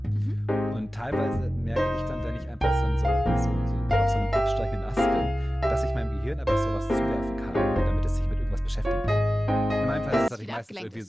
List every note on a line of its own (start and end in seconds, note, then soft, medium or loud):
0.04 1.08 G#1 medium
0.48 0.67 G#3 medium
0.48 0.67 C4 soft
0.48 0.68 D#4 soft
0.48 0.67 G4 medium
1.11 1.31 G1 medium
1.11 1.31 G#3 medium
1.11 1.31 C4 medium
1.11 1.31 D#4 medium
1.11 1.32 G4 medium
1.33 2.15 F1 medium
1.76 2.37 D#4 medium
1.76 2.37 C5 loud
2.19 2.39 C2 medium
2.40 2.60 C#2 medium
2.61 3.22 C2 medium
2.61 3.03 A#4 medium
2.61 3.02 G5 medium
3.05 3.67 G#4 medium
3.05 3.65 F5 medium
3.26 3.86 A#1 medium
3.26 4.25 E3 soft
3.26 4.25 A#3 soft
3.26 4.25 C4 soft
3.26 4.25 G5 medium
3.89 5.14 G1 medium
3.89 4.32 A#4 medium
3.89 4.35 F5 loud
4.33 4.95 G4 medium
4.33 4.93 E5 loud
4.96 5.16 A#3 medium
4.96 5.16 C4 medium
4.96 5.16 E4 medium
4.96 5.16 G4 medium
4.96 5.59 G#4 medium
4.96 5.64 F5 medium
5.19 6.43 C2 medium
5.62 6.23 G4 medium
5.62 6.22 E5 medium
6.47 7.51 G1 medium
6.47 6.89 E4 medium
6.47 7.07 C5 loud
6.90 7.50 A#3 medium
6.90 7.50 C4 medium
6.90 7.50 E4 medium
6.90 7.50 G4 medium
7.54 7.75 G1 medium
7.54 7.74 G#3 medium
7.54 7.74 C4 medium
7.54 7.74 D#4 medium
7.54 7.76 F4 medium
7.54 7.74 G4 medium
7.54 7.77 C#5 medium
7.76 9.00 F1 medium
7.76 8.80 D#4 medium
7.76 8.79 C5 medium
8.85 9.05 F4 medium
8.85 9.04 C#5 medium
9.04 10.28 G#1 medium
9.04 9.66 D#5 medium
9.09 9.67 G#4 medium
9.48 10.07 G#3 medium
9.48 10.08 C4 medium
9.48 10.08 D#4 medium
9.48 10.08 G5 medium
9.70 10.10 G#4 medium
9.70 10.14 D#5 medium
10.12 10.28 A#3 medium
10.12 10.28 C4 medium
10.12 10.28 E4 medium
10.12 10.28 G4 medium
10.12 10.28 A#4 medium
10.12 10.28 E5 loud